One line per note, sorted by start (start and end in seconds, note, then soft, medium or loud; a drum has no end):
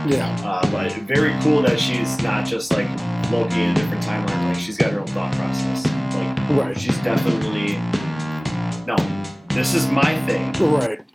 0.11 0.33 A#1 medium
0.11 kick medium
0.11 closed hi-hat medium
0.37 closed hi-hat soft
0.63 0.85 G2 medium
0.63 kick loud
0.63 snare loud
0.63 closed hi-hat medium
0.89 closed hi-hat medium
1.15 1.58 C2 medium
1.15 kick loud
1.15 closed hi-hat medium
1.41 closed hi-hat medium
1.67 2.10 C2 medium
1.67 kick medium
1.67 snare medium
1.67 closed hi-hat medium
1.94 closed hi-hat medium
2.19 2.41 C2 medium
2.19 kick medium
2.19 closed hi-hat medium
2.45 closed hi-hat medium
2.71 2.93 C2 loud
2.71 kick medium
2.71 snare medium
2.71 closed hi-hat medium
2.97 3.40 A#1 medium
2.97 closed hi-hat medium
3.24 kick medium
3.24 closed hi-hat medium
3.49 3.71 F2 medium
3.49 closed hi-hat medium
3.76 4.19 A#1 medium
3.76 kick loud
3.76 snare loud
3.76 closed hi-hat medium
4.02 closed hi-hat medium
4.28 4.50 F2 medium
4.28 kick medium
4.28 closed hi-hat medium
4.54 closed hi-hat medium
4.80 4.91 C#2 medium
4.80 kick medium
4.80 snare loud
4.80 closed hi-hat medium
5.06 5.71 C2 loud
5.06 closed hi-hat medium
5.33 kick medium
5.33 closed hi-hat medium
5.59 closed hi-hat medium
5.85 6.28 C2 medium
5.85 kick medium
5.85 snare medium
5.85 closed hi-hat medium
6.11 closed hi-hat medium
6.37 6.58 C2 medium
6.37 kick medium
6.50 kick soft
6.76 mid tom medium
6.89 7.32 C2 medium
6.89 kick medium
6.89 snare medium
7.16 snare medium
7.29 snare medium
7.41 7.63 D#2 medium
7.41 kick medium
7.41 closed hi-hat medium
7.67 7.89 A#1 medium
7.67 closed hi-hat medium
7.93 8.37 D#2 medium
7.93 kick medium
7.93 snare medium
7.93 closed hi-hat medium
8.20 closed hi-hat medium
8.45 8.67 A#1 medium
8.45 kick loud
8.45 closed hi-hat medium
8.72 closed hi-hat soft
8.98 9.19 G2 medium
8.98 kick loud
8.98 snare medium
8.98 closed hi-hat medium
9.24 closed hi-hat medium
9.50 9.94 C2 medium
9.50 kick loud
9.50 closed hi-hat medium
9.77 closed hi-hat medium
10.03 10.46 C2 medium
10.03 kick loud
10.03 snare medium
10.03 closed hi-hat medium
10.29 closed hi-hat medium
10.54 10.76 C2 loud
10.54 kick loud
10.54 closed hi-hat medium
10.81 closed hi-hat medium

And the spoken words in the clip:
Yeah. Uh, but very cool that she's not just like Loki in a different timeline. Like she's got her own thought process. Like Right. she's definitely no. This is my thing. Right.